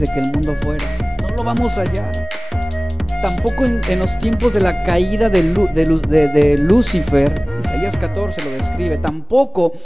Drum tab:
HH |x-----x-----x-----x-----x-----------x-----x-----|x-----x-----x-----x-----x-----x--x--x-----x-----|x-----o-----x-----x-----x-----------x-----x-x-x-|------------------------------------------------|
CP |------------------------x-----------------------|------------------------x-----------------------|------------------------x-----------------x-----|------------------------x-----------------------|
BD |---------o--------o-----------o-----o--o--------|o--------o--------------------o--------------o--|---------o--------------------o-----o--o--------|o--------o--------------------o--------------o--|

HH |------------------------------------------------|------------------------------------------------|
CP |------------------------x-----------------------|------------------------x-----------------------|
BD |---------o--------o-----------o-----o--o--------|o--------o--------------------o-----------------|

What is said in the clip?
de que el mundo fuera. No lo vamos a hallar. Tampoco en, los tiempos de la caída de, de, Lucifer, Isaías 14 lo describe, tampoco